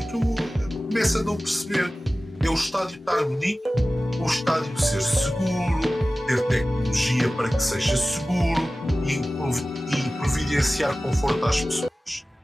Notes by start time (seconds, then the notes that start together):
Already playing: E3 B3 D4 F#4 G4 F#5
0.01 closed hi-hat
0.22 kick
0.37 finger snap, snare, closed hi-hat
0.55 kick
0.67 E3 B3, closed hi-hat
0.71 D4 F#4
0.76 G4
0.91 closed hi-hat
1.04 E2, kick, closed hi-hat
1.40 closed hi-hat
1.74 finger snap, snare, closed hi-hat
2.06 F#2, kick, closed hi-hat
2.41 kick, snare
3.12 A4
3.65 B4
3.74 B2 B3 B4 A5 C#6, kick, closed hi-hat
3.78 B1 A3 D4
3.83 A4
4.13 closed hi-hat
4.30 closed hi-hat
4.47 finger snap, snare, closed hi-hat
4.79 A1 D5, kick, closed hi-hat
5.13 C#5, kick, closed hi-hat
5.47 closed hi-hat
5.68 kick
5.82 A4, finger snap, snare, closed hi-hat
6.01 kick
6.16 closed hi-hat
6.36 B4, closed hi-hat
6.47 B1 B2 B3, kick, closed hi-hat
6.52 A3 D4
6.56 A4
6.85 closed hi-hat
7.03 closed hi-hat
7.19 finger snap, snare, closed hi-hat
7.52 D2 C#5, kick, closed hi-hat
7.86 D5, kick, closed hi-hat
8.20 closed hi-hat
8.40 kick
8.55 finger snap, snare, closed hi-hat
8.82 E3 B3
8.87 E2 G3 D4 F#4 F#5 E6, kick, closed hi-hat
8.91 G4
9.09 closed hi-hat
9.23 closed hi-hat
9.58 closed hi-hat
9.76 closed hi-hat
9.92 finger snap, snare, closed hi-hat
10.24 D2, kick, closed hi-hat
10.58 kick, closed hi-hat
10.92 closed hi-hat
11.13 kick
11.28 A4, finger snap, snare, closed hi-hat
11.46 kick
11.57 E3 B3 F#6
11.62 D4 F#4, closed hi-hat
11.66 G4
11.82 B4, closed hi-hat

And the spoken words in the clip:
É que eu eh, começo a não perceber. É o estádio estar bonito o estádio ser seguro, ter tecnologia para que seja seguro e providenciar conforto às pessoas.